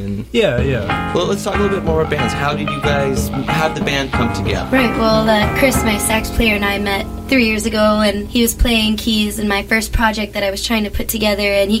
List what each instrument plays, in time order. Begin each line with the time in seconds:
0.58 grand piano F1, bombo low, cowbell, long guiro
0.90 clean electric guitar C4 F4 G#4, bombo rim, high conga, short guiro
1.08 short guiro
1.22 grand piano G#1, cowbell, long guiro
1.54 grand piano G#1, clean electric guitar C4 F4 G4, bombo low, bombo rim, high conga, short guiro
1.71 short guiro
1.87 grand piano F1, bombo low, cowbell, long guiro
2.05 bombo rim
2.19 clean electric guitar C4 F4 G#4, bombo rim, high conga, short guiro
2.35 short guiro
2.51 grand piano G#1, cowbell, long guiro
2.68 clean electric guitar D#5
2.83 grand piano G#1, clean electric guitar C4 F4 G#4 F5, bombo low, bombo rim, high conga, low conga, short guiro
3.00 short guiro
3.16 grand piano G#1, bombo low, cowbell, long guiro
3.34 bombo rim
3.48 clean electric guitar A#3 D#4 G#4, bombo rim, high conga, short guiro
3.65 short guiro
3.81 grand piano A#1, cowbell, long guiro
4.13 grand piano G2, clean electric guitar A#3 D#4 G#4, bombo low, bombo rim, high conga, short guiro
4.30 short guiro
4.45 grand piano C2, bombo low, cowbell, long guiro
4.61 bombo rim
4.78 clean electric guitar C4 D#4 G4, bombo rim, high conga, short guiro
4.94 high timbale, short guiro
5.05 high timbale
5.09 grand piano D#2, cowbell, long guiro
5.14 high timbale
5.26 low timbale
5.37 low timbale
5.42 grand piano D#2, clean electric guitar C4 D#4 G4, bombo low, bombo rim, high conga, low conga, short guiro
5.47 low timbale
5.58 low timbale, short guiro
5.69 low timbale
5.73 grand piano F1, clean electric guitar C4 F4, bombo low, low conga, low timbale, long guiro
5.77 clean electric guitar G#4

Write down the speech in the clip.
And Yeah, yeah. well, let's talk a little bit more about bands. How did you guys? How did the band come together? Right. Well, uh, Chris, my sax player, and I met three years ago, and he was playing keys in my first project that I was trying to put together, and he